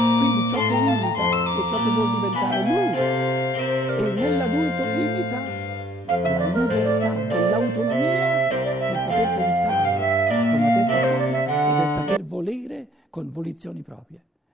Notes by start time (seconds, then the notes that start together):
Already playing: A#2 E4 C5 A#5 D6
0.00 A#2
0.53 A2 A3 F4 A4 A5
0.58 A2 C6
0.72 G5 A#5
0.87 F5 A5
1.02 G5 A#5
1.17 F2 A5 C6
1.31 C6 E6
1.45 A#5 D6
1.73 A#2 D4 F4 G4
1.78 A#2
2.33 B2 D4 F4 B4 G#5 B5
2.37 B2
2.51 E5 G5
2.65 F5 G#5
2.93 C3 C4 F4 A4 C5 F5
2.97 C3
3.54 C4 G4 A#4
3.58 C3 C5 E5
3.89 A#4 D5
4.05 C5 E5
4.17 F2 C4 F4 A4 F5
4.21 F2 C5
4.83 A2
5.46 G2
6.08 F2 F5
6.23 E5
6.39 D5
6.54 A#4
6.68 A2 C4 F4 A4 C5
6.84 D5
7.00 E5
7.15 C5
7.29 A#2 C4 F4 A4 D5
7.59 C5
7.76 D5
7.90 C3 E5
8.50 C2 C4 G4 A#4 C5
8.64 D5
8.80 E5
8.95 G5
9.09 F2 C4 F4 A4 F5
9.24 G5
9.39 F5
9.69 G2 G5
9.84 F5
9.99 E5
10.29 A#2 A#3 D4 A#4 D5
10.43 E5
10.59 F5
10.88 C3 A#3 D4 A#4 E5
11.04 C5
11.19 D5
11.32 E5
11.48 D3 F#5
12.07 F#3 A3 D4 C5 D5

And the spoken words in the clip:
Quindi ciò che imita è ciò che vuol diventare lui. E nell'adulto imita la libertà dell'autonomia, del saper pensare, con la testa propria e del saper volere con volizioni proprie.